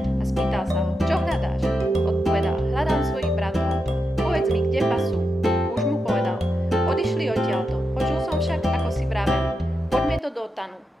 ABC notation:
X:1
M:4/4
L:1/8
Q:1/4=188
K:C
V:1 name="Kalimba"
c2 c2 d3 c | c2 A G c3 c- | c2 c2 d3 c | c2 A G c3 c- |
c2 c2 d3 c | c2 A G c3 c- | c2 c2 d c2 c- | c6 z2 |]
V:2 name="Nylon-string guitar"
z2 [CEG] z3 [CEG] z | z2 [CEG] z3 [CEG] z | z2 [CEA] z3 [CEG] z | z2 [CEG] z3 [CEG] z |
z2 [CFA] z3 [CFB] z | z2 [CFA] z3 [CFA] z | z2 [CEG] z3 [CEG] z | z2 [CEG] z3 [CEG] z |]
V:3 name="Fingered electric bass" clef=bass
C,,4 E,,2 E,,2 | C,,4 E,,2 E,,2 | C,,4 E,,2 E,,2 | C,,4 E,,2 A,, G,, |
F,,4 A,,2 A,,2 | F,,4 A,,2 A,,2 | C,,4 E,,2 E,,2 | C,,4 E,,2 A,,, B,,, |]